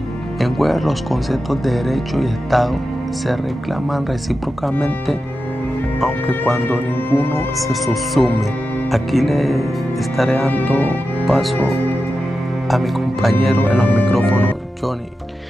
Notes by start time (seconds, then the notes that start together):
0.04 D#3 G3 A#3 F4
1.21 G3 D#4
2.39 C4
3.55 A#3
4.68 C3 G4
5.23 D#3 C4 G#4
5.79 C3 A#4
6.32 D#3 C4
6.87 C3 C5
7.38 D#3 C4
7.94 C3
8.44 D#3 C4 G4
8.96 C3 E3 A#3 E4
9.48 E3 A#3 F4
10.00 C3 G4
10.52 E3 A#3
11.04 C3 F3 C4 G#4
11.55 F3 C4
12.10 C3
12.61 F3 C4
13.14 G#2 G3 C4 C5
13.66 G3 C4 D5
14.17 G#2 D#5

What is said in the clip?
en Weber los conceptos de derecho y Estado se reclaman recíprocamente, aunque cuando ninguno se subsume. Aquí le estaré dando paso a mi compañero en los micrófonos, Johnny.